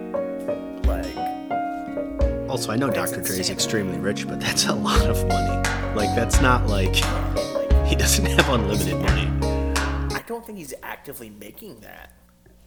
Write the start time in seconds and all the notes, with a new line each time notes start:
Already playing: F#3 A#3 D#4 F#4 D#5
0.14 C#4 C#5
0.48 A#4 D#5
0.84 C#4, kick
1.03 D#4
1.17 C#4 F#5
1.51 D#4 F5
1.87 C#4
1.97 D#5
2.19 A#2 A#3 G#4 C#5, kick
2.24 C#5
2.56 F4
2.89 C#4 C#5
3.25 A#4
3.57 C#3 A#3 D#4 C#5
3.65 F4
3.94 G#3
4.27 F4
4.62 G#3
4.94 F#1 F#3 A#3 F#4 A#4, kick
4.98 D#5
5.30 C#4 F5, tambourine
5.49 C#5
5.65 A#4, clap
5.83 C#5
5.99 F#1 D#4 F#5, tambourine
6.17 D#5
6.33 F#1 C#4 C#5, kick, clap
6.68 A#4, tambourine
6.86 A#4
7.03 D#4, clap
7.36 A#4 C#5 D#5, tambourine
7.55 C#5
7.69 C#2 C#3 C#4 G#4, kick
7.73 D#5
8.05 C#4, tambourine
8.24 A#4
8.40 G#4, clap
8.58 A#4
8.73 C#2 D#4, tambourine
8.92 C#5
9.08 C#2 C#4, kick, clap
9.41 C#4 G#4 A#4 D#5, tambourine
9.76 D#4 G#4, clap
10.10 F#4 G#4, tambourine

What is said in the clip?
Like, Also, I know That's Dr. Dre's insanity. extremely rich, but that's a lot of money. Like that's not like yeah, and like, he doesn't have unlimited money. I don't think he's actively making that.